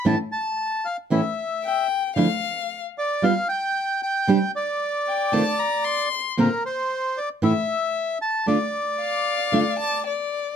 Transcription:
X:1
M:4/4
L:1/16
Q:1/4=114
K:Dm
V:1 name="Violin"
z12 g4 | f4- f z8 z3 | z6 g2 a2 b2 c'3 z | z16 |
z4 f6 a2 d4 |]
V:2 name="Bandoneon"
a2 a4 f2 e6 z2 | z6 d2 f2 g4 g2- | g2 d12 z2 | B2 c4 d2 e6 a2 |
d12 z4 |]
V:3 name="Nylon-string guitar"
[A,,E,A,^CE]2 z6 [A,,E,A,CE]2 z6 | [D,F,A,DE]2 z6 [G,=B,F]2 z6 | [C,G,CDG]2 z6 [C,_E,A,CF]2 z6 | [B,,D,B,CF]2 z6 [A,,E,A,^CE]2 z6 |
[D,A,DF]2 z6 [D,A,DF]2 z6 |]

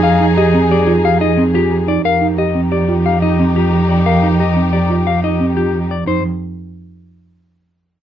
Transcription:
X:1
M:6/4
L:1/8
Q:1/4=179
K:Fdor
V:1 name="Clean electric guitar"
f z e z d z f e z G z d | f z e z d z f e z G z d | f z e z d z f e z G z d | c z8 z3 |]
V:2 name="Clarinet"
A8- A3 z | G12- | G8- G3 z | z12 |]
V:3 name="Marimba"
A E G C G F G E C F G E | B E G C G F G E C F G z | B E G C G F G E C F G z | E z8 z3 |]
V:4 name="String section"
[EA]8- [EA]3 z | [EG]12- | [EG]8- [EG]3 z | z12 |]
V:5 name="Cello" clef=bass
F,,12 | F,,12- | F,,12 | F,, z8 z3 |]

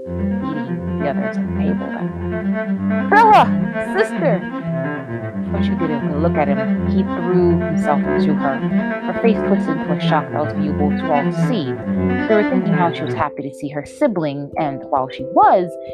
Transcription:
X:1
M:12/8
L:1/16
Q:3/8=91
K:F
V:1 name="Cello" clef=bass
F,, G, B, C B, F, F,, F, A, G, A, G, F,, G, B, C B, F, F,, F, A, G, A, G, | G,, A, C D C E, G,, E, B, A, B, A, B, E, F, B, C E, C, D, C, B,, A,, G,, | F,, G, B, C B, F, F,, F, A, G, A, G, F,, G, B, C B, F, F,, F, A, G, A, G, | D,, G, B, C B, F, G, B, A, B, A, G, D,, G, B, C B, F, E, D, C, B,, A,, G,, |
[K:Flyd] F,, G, B, C B, F, E, D, C, B,, A,, G,, ^F,, B, D E D ^F, E, D, B,, C, B,, A,, |]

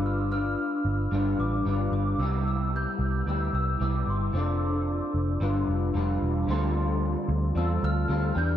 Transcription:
X:1
M:4/4
L:1/16
Q:"Swing 16ths" 1/4=112
K:Ddor
V:1 name="Glockenspiel"
f'2 f'4 z4 d'4 d'2 | e'2 e'2 g'4 e'2 e'2 d'2 c'2 | d'8 z8 | c'8 e'2 f'4 g'2 |]
V:2 name="Clean electric guitar"
[G,DFB]2 [DFB]6 [G,DFB]4 [G,DFB]4 | [C,G,B,EG]8 [G,B,EG]4 [G,B,EG]4 | [F,CDA]8 [G,DFB]4 [G,DFB]4 | [D,G,CFA]8 [G,CFA]4 [G,CFA]2 [E,B,DG]2 |]
V:3 name="Picked electric bass" clef=bass
G,,,4- G,,, z G,,,2 G,,,2 A,,,2 G,,,2 G,,,2 | C,,4- C,, z C,,2 D,,2 C,,2 C,,2 G,,,2 | F,,,4- F,,, z F,,,2 G,,,2 F,,,2 F,,,2 E,,,2 | D,,4- D,, z D,,2 E,,2 D,,2 D,,2 E,,2 |]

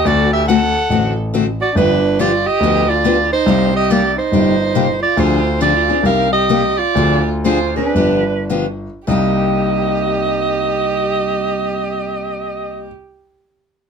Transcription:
X:1
M:4/4
L:1/8
Q:"Swing" 1/4=136
K:Cm
V:1 name="Clarinet"
d =e ^f3 z2 d | =B2 d e2 d2 c- | c e d c4 d | c2 d2 f e2 d- |
d z c =B3 z2 | e8- | e8 |]
V:2 name="Violin"
^F G =A3 z2 F | D2 F G2 F2 E- | E G G E4 F | F2 F2 B G2 F- |
F z F D3 z2 | G8- | G8 |]
V:3 name="Steel-string acoustic guitar"
[D,=A,C^F=A] z [D,A,CFA] z [D,A,CFA] z [D,A,CFA] z | [D,F,=B,DG] z [D,F,B,DG] z [D,F,B,DG] z [D,F,B,DG] z | [C,G,B,EG] z [C,G,B,EG] z [C,G,B,EG] z [C,G,B,EG] z | [D,F,CDA] z [D,F,CDA] [CDA] [C,G,B,EG] z [C,G,B,EG] z |
[D,F,CDA] z [D,F,CDA] [CDA] [D,F,=B,DG] z [D,F,B,DG] z | [C,G,B,EG]8- | [C,G,B,EG]8 |]
V:4 name="Grand piano" clef=bass
D,,4 =A,,,4 | G,,,4 D,,4 | C,,4 G,,,4 | D,,4 C,,4 |
D,,4 G,,,4 | C,,8- | C,,8 |]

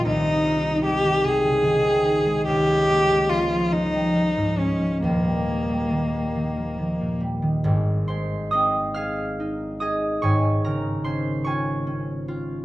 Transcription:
X:1
M:6/8
L:1/16
Q:3/8=48
K:Ab
V:1 name="Cello"
E4 G2 A6 | G4 F2 E4 D2 | B,8- B,2 z2 | z12 |
z12 |]
V:2 name="Harp"
z12 | z12 | z12 | z2 [cc']2 [ee']2 [ff']4 [ee']2 |
[dad']2 [Bb]2 [cc']2 [dad']6 |]
V:3 name="Harp" clef=bass
[C,,^D] E F E A, E, C, _D, E, C, E A, | D,, A, B, A, F, A, F, G, F, A,, A, F, | [E,,,E,,] G, A, G, E, G, E, F, E, B,, G, E, | [A,,,A,,]2 A,2 C2 A2 E2 A2 |
[A,,,A,,]2 D,2 D2 F2 D2 F2 |]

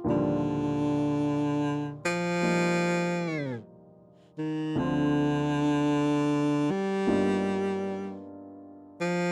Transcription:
X:1
M:4/4
L:1/8
Q:"Swing" 1/4=52
K:Eb
V:1 name="Upright piano"
F z6 z | z8 |]
V:2 name="Upright piano" clef=bass
[E,,B,,F,G,D]4 [F,G,B,E]4 | [D,,D,F,C]4 [G,,G,^A,=B,^DF]4 |]
V:3 name="Baritone saxophone" clef=bass
D,3 F,3 z E, | D,3 G,3 z F, |]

